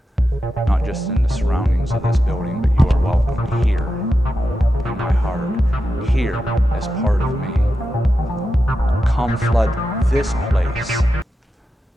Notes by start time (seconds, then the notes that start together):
0.18 A#2, kick
0.32 C#3
0.43 A#2
0.56 A#2
0.67 A#3, kick
0.81 D#3
0.92 F3
1.06 A#3
1.17 A#2, kick
1.30 C3
1.41 A#1
1.55 A#2
1.66 A#2, kick
1.79 C#3
1.90 A#2
2.04 A#2
2.15 A#3, kick
2.29 D#3
2.39 F3
2.53 A#3
2.64 A#2, kick
2.78 C3
2.89 A#1
3.02 A#2
3.13 A#2, kick
3.27 C#3
3.38 A#2
3.52 A#2
3.62 A#3, kick
3.76 D#3
3.87 F3
4.01 A#3
4.11 A#2, kick
4.25 C3
4.36 A#1
4.50 A#2
4.61 A#2, kick
4.75 C#3
4.85 A#2
4.99 A#2
5.10 A#3, kick
5.24 D#3
5.35 F3
5.48 A#3
5.59 A#2, kick
5.73 C3
5.84 A#1
5.97 A#2
6.08 A#2, kick
6.22 C#3
6.33 A#2
6.47 A#2
6.57 A#3, kick
6.71 D#3
6.82 F3
6.96 A#3
7.07 A#2, kick
7.20 C3
7.31 C#3
7.45 A#3
7.56 G#2, kick
7.69 D#3
7.80 A#3
7.94 A#2
8.05 A#3, kick
8.19 D#3
8.30 F3
8.43 A#3
8.54 A#2, kick
8.68 C3
8.79 A#1
8.92 A#2
9.03 A#2, kick
9.17 C#3
9.28 A#2
9.42 A#2
9.53 A#3, kick
9.66 D#3
9.77 F3
9.91 A#3
10.02 A#2, kick
10.15 C3
10.26 A#1
10.40 A#2
10.51 A#2, kick
10.64 C#3
10.75 A#2
10.89 A#2
11.00 A#3, kick
11.14 D#3